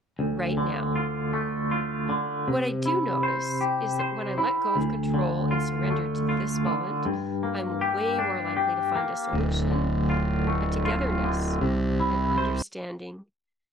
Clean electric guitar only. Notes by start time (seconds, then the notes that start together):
0.19 D2
0.57 D3
0.96 F4
1.33 A3
1.71 F4
2.09 D3
2.48 C3
2.86 E4
3.23 C5
3.61 G4
3.99 C5
4.38 E4
4.76 D2
5.14 D3
5.51 F4
5.90 A3
6.29 F4
6.66 D3
7.05 G2
7.43 A#3
7.81 G4
8.19 D4
8.57 G4
8.95 A#3
9.33 D2
9.71 D3
10.10 F4
10.47 A3
10.85 F4
11.24 D3
11.61 C3
12.00 E4
12.38 C5